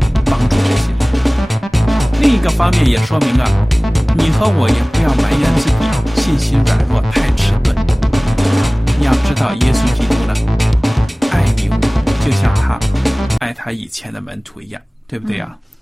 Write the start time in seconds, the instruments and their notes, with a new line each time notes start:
Already playing: detuned saw bass E1
0.02 acid bass A2, kick, closed hi-hat
0.15 acid bass A3, kick
0.26 acid bass G2, snare, closed hi-hat
0.40 acid bass A2, closed hi-hat
0.51 acid bass G2, snare, closed hi-hat
0.58 snare, closed hi-hat
0.64 snare, closed hi-hat
0.70 snare, closed hi-hat
0.76 detuned saw bass A1, acid bass B2, closed hi-hat
1.00 detuned saw bass B1, acid bass A2, snare, closed hi-hat
1.13 snare
1.25 snare, closed hi-hat
1.38 acid bass G3
1.50 acid bass A2, closed hi-hat
1.63 acid bass G3
1.74 detuned saw bass A1, acid bass A2, kick, closed hi-hat
1.87 acid bass A3, snare
1.99 acid bass A2, closed hi-hat
2.13 snare
2.23 snare, closed hi-hat
2.48 closed hi-hat
2.61 acid bass A2
2.73 acid bass A2, closed hi-hat
2.86 kick
2.97 acid bass A2, closed hi-hat
3.10 acid bass A2
3.21 snare, closed hi-hat
3.35 kick
3.46 detuned saw bass A1, acid bass G2, closed hi-hat
3.59 acid bass A2
3.71 kick, closed hi-hat
3.84 acid bass A3
3.95 acid bass A2, kick, closed hi-hat
4.08 acid bass A3, kick
4.19 acid bass G2, snare, closed hi-hat
4.33 acid bass A2, closed hi-hat
4.44 acid bass G2, closed hi-hat
4.68 detuned saw bass C2, acid bass B2, snare, closed hi-hat
4.94 detuned saw bass A1, acid bass A2, snare, closed hi-hat
5.07 snare
5.18 snare, closed hi-hat
5.31 acid bass E3, snare, closed hi-hat
5.43 detuned saw bass G1, acid bass E3, snare, closed hi-hat
5.56 acid bass G2, snare, closed hi-hat
5.67 detuned saw bass A1, acid bass A2, kick, closed hi-hat
5.80 acid bass A3, snare
5.92 acid bass A2, closed hi-hat
6.05 snare
6.17 snare, closed hi-hat
6.41 closed hi-hat
6.54 acid bass A2
6.66 acid bass A2, closed hi-hat
6.80 kick
6.90 detuned saw bass A1, acid bass A2
7.04 detuned saw bass E1, acid bass A2
7.15 detuned saw bass E1, snare, closed hi-hat
7.28 kick
7.39 acid bass G2, closed hi-hat
7.53 acid bass A2
7.65 kick, closed hi-hat
7.77 acid bass A3
7.89 acid bass A2, kick, closed hi-hat
8.02 acid bass A3, kick
8.13 acid bass G2, snare, closed hi-hat
8.26 acid bass A2, closed hi-hat
8.38 acid bass G2, snare, closed hi-hat
8.44 snare, closed hi-hat
8.53 snare, closed hi-hat
8.57 snare, closed hi-hat
8.62 detuned saw bass A1, acid bass B2, closed hi-hat
8.87 detuned saw bass B1, acid bass A2, snare, closed hi-hat
9.01 snare
9.12 snare, closed hi-hat
9.25 acid bass G3
9.36 acid bass A2, closed hi-hat
9.49 acid bass G3
9.61 detuned saw bass A1, acid bass A2, kick, closed hi-hat
9.74 acid bass A3, snare
9.85 acid bass A2, closed hi-hat
9.99 snare
10.10 snare, closed hi-hat
10.35 closed hi-hat
10.48 acid bass A2
10.59 acid bass A2, closed hi-hat
10.73 kick
10.84 acid bass A2, snare, closed hi-hat
10.97 acid bass A2, kick
11.09 closed hi-hat
11.22 snare, closed hi-hat
11.33 detuned saw bass A1, acid bass G2, kick
11.46 acid bass A2, closed hi-hat
11.57 closed hi-hat
11.71 acid bass A3
11.82 acid bass A2, snare, closed hi-hat
11.96 acid bass A3, kick
12.07 acid bass G2, snare, closed hi-hat
12.20 acid bass A2, closed hi-hat
12.31 acid bass G2, closed hi-hat
12.45 kick
12.55 detuned saw bass C2, acid bass B2, closed hi-hat
12.81 detuned saw bass G1, acid bass A2, closed hi-hat
12.94 detuned saw bass C2, snare
13.05 snare, closed hi-hat
13.18 acid bass G3
13.30 acid bass A2, closed hi-hat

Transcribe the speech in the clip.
帮助这些人。另一个方面也说明啊，你和我也不要埋怨自己信心软弱、太迟钝。你要知道，耶稣基督呢，爱你我，就像他爱他以前的门徒一样，对不对啊？